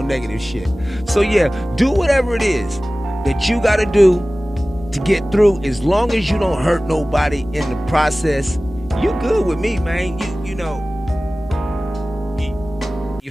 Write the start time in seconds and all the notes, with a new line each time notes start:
Already playing: A1 A#3 C4 D4 F4 A#4
0.23 closed hi-hat
0.65 B1, kick, closed hi-hat
1.08 A#1 A#3 C4 D4 F4 C5, kick, closed hi-hat
1.52 closed hi-hat
1.95 kick, closed hi-hat
2.38 A#3 C4 D4 F4 G4, cross-stick, closed hi-hat
2.83 G5 A#5, closed hi-hat
3.04 F5 A5
3.25 A#1 G5, kick, closed hi-hat
3.48 D5 F5
3.68 A1 A3 B3 C#4 E4 G#4, kick, closed hi-hat
4.12 closed hi-hat
4.57 kick, closed hi-hat
4.98 A3 B3 C#4 E4 F#4
5.02 G#1
5.89 A#1
6.09 snare
6.28 A1 A3 B3 C#4 E4 F#4, kick, closed hi-hat
6.73 closed hi-hat
7.17 kick, closed hi-hat
7.58 A3 B3 C#4 E4, cross-stick, closed hi-hat
7.62 F#4
8.05 closed hi-hat
8.47 A#1, kick, closed hi-hat
8.90 A1 A3 B3 C#4 E4 F4, kick, closed hi-hat
9.01 F#4
9.34 closed hi-hat
9.77 kick, closed hi-hat
10.21 G#1 G#3 A#3 B3 D#4 G4, cross-stick, closed hi-hat
10.29 C4
10.65 G5, closed hi-hat
11.08 A1 D#5, kick, closed hi-hat
11.50 G#1 G#3 A#3 C4 D#4 G#4, kick, closed hi-hat
11.94 closed hi-hat
12.38 kick, closed hi-hat
12.81 G#3 A#3 B3 D#4 G4, cross-stick, closed hi-hat
12.90 C4